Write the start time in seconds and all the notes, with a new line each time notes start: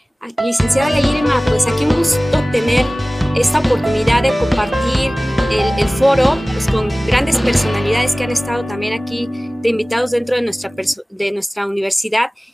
0.38 E5
0.59 G1 G2 D3 F#3 B3 D4, kick, closed hi-hat
0.80 D4 D5, open hi-hat
0.91 G1 G2 D3 F#3 B3 D4
1.03 F#4, kick, snare, closed hi-hat
1.13 F#3 B3 D4
1.24 G1 B3 B4, open hi-hat
1.46 G1 D3 F#3 B3 D4 F#4 B4, kick, closed hi-hat
1.68 G1 D3 F#3 B3 D4 A4, open hi-hat
1.89 G1 B3 B4, kick, snare, closed hi-hat
2.01 G2 D3 F#3 B3 D4
2.11 G1 D4 B4, open hi-hat
2.33 G1 G2 D3 F#3 B3 D4, kick, closed hi-hat
2.55 D4, open hi-hat
2.65 G1 G2 D3 F#3 B3 D4
2.77 F#4, kick, snare, closed hi-hat
2.87 F#3 B3 D4
2.99 G1 B3, open hi-hat
3.20 G1 D3 F#3 B3 D4 F#4, kick, closed hi-hat
3.42 G1 D3 F#3 B3 D4, open hi-hat
3.65 G1 B3, kick, snare, closed hi-hat
3.74 G2 D3 F#3 B3 D4
3.84 G1 D4 E5, open hi-hat
4.07 C2 C3 E3 G3 A3 E4, kick, closed hi-hat
4.29 E4 D5, open hi-hat
4.39 C2 C3 G3 A3 E4
4.52 G4, kick, snare, closed hi-hat
4.61 G3 A3 E4
4.73 C2 A3 C5, open hi-hat
4.94 C2 C3 G3 A3 E4 G4, kick, closed hi-hat
5.16 C2 C3 G3 A3 E4, open hi-hat
5.38 C2 A3 C5, kick, snare, closed hi-hat
5.48 C3 G3 A3 E4
5.59 C2 E4 G5, open hi-hat
5.80 C2 C3 E3 G3 A3 E4, kick, closed hi-hat
6.02 E4, open hi-hat
6.13 C2 C3 G3 A3 E4
6.24 G4, kick, snare, closed hi-hat
6.34 G3 A3 E4
6.46 C2 A3, open hi-hat
6.66 C2 C3 G3 A3 E4 G4, kick, closed hi-hat
6.89 C2 C3 G3 A3 E4, open hi-hat
7.11 C2 A3, kick, snare
7.22 C3 G3 A3 E4
7.33 C2 D4, snare
7.44 E4, snare
7.49 G2 B3
7.55 G1 D3 F#3, kick, snare, crash
7.59 B3 D4
7.64 D4 F#4